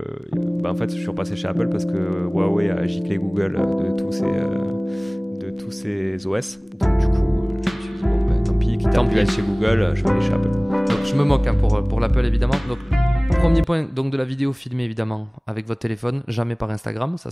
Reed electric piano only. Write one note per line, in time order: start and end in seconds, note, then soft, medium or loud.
0.33 1.14 F3 medium
0.33 1.15 D4 medium
0.33 1.15 E4 medium
0.37 1.16 C5 loud
1.55 2.11 F3 medium
1.55 2.12 D4 medium
1.55 2.12 E4 medium
1.59 2.13 C5 medium
2.35 3.16 F3 medium
2.35 3.17 D4 medium
2.35 3.18 E4 medium
2.40 3.19 A4 medium
3.56 3.98 G3 medium
3.56 3.98 C4 medium
3.56 3.99 E4 loud
3.61 4.00 B4 loud
4.20 5.26 G3 medium
4.20 5.27 C4 medium
4.20 5.28 E4 medium
4.25 5.29 B4 medium
6.81 7.62 G3 loud
6.81 7.63 E4 loud
6.81 7.64 F4 medium
6.86 7.65 A4 loud
8.02 8.59 G3 medium
8.02 8.60 E4 medium
8.02 8.60 F4 medium
8.07 8.61 G4 medium
8.84 9.65 G3 medium
8.84 9.66 E4 medium
8.84 9.67 F4 medium
8.89 9.68 G4 medium
10.05 10.46 G3 loud
10.05 10.47 C4 loud
10.05 10.48 D4 medium
10.10 10.49 B4 loud
10.70 11.76 G3 medium
10.70 11.76 C4 medium
10.70 11.77 D4 medium
10.74 11.78 B4 medium
13.30 13.64 F3 loud
13.30 13.64 D4 medium
13.30 13.64 E4 medium
13.30 13.64 C5 loud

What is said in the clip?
bah en fait, je suis repassé chez Apple parce que Huawei a giclé Google de tous euh, de tous ses OS. Donc du coup, je me suis dit bon bah tant pis, quitte à Tant plus être chez Google, je vais aller chez Apple. Donc je me moque hein, pour, pour l'Apple évidemment. Donc premier point donc de la vidéo filmée évidemment avec votre téléphone, jamais par Instagram, ça